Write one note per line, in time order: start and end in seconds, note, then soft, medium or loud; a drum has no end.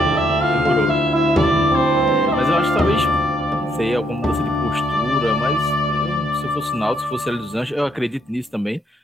0.00 4.25 D2 medium
0.00 1.71 C4 medium
0.00 1.37 D4 medium
0.00 0.17 E4 medium
0.00 2.37 G4 medium
0.00 1.89 A4 medium
0.00 0.19 D5 loud
0.17 0.47 E4 medium
0.17 0.43 E5 loud
0.17 frame drum soft
0.41 0.65 F4 medium
0.41 0.91 F5 loud
0.65 0.95 F4 medium
0.65 frame drum medium
0.89 1.13 E4 medium
0.89 1.13 E5 medium
0.89 frame drum soft
1.13 2.63 E4 medium
1.13 1.36 E5 loud
1.36 2.32 D4 medium
1.36 1.76 D5 loud
1.36 frame drum loud
1.61 frame drum soft
1.71 5.71 C4 medium
1.71 2.27 C5 medium
2.08 frame drum medium
2.27 2.34 E5 medium
2.31 2.81 D4 medium
2.31 2.59 D5 loud
2.31 frame drum soft
2.57 5.93 F4 medium
2.57 2.83 F5 medium
2.79 4.23 D4 medium
2.79 3.77 D5 medium
2.79 frame drum medium
3.28 frame drum soft
3.52 frame drum medium
4.01 frame drum soft
4.23 7.50 D2 medium
4.23 7.97 D4 medium
4.23 7.47 D5 loud
4.23 frame drum medium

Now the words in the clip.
Demorou. É, mas eu acho que talvez, não sei, alguma mudança de postura, mas eu, se eu fosse Náutico, se fosse L dos Anjos, eu acredito nisso também.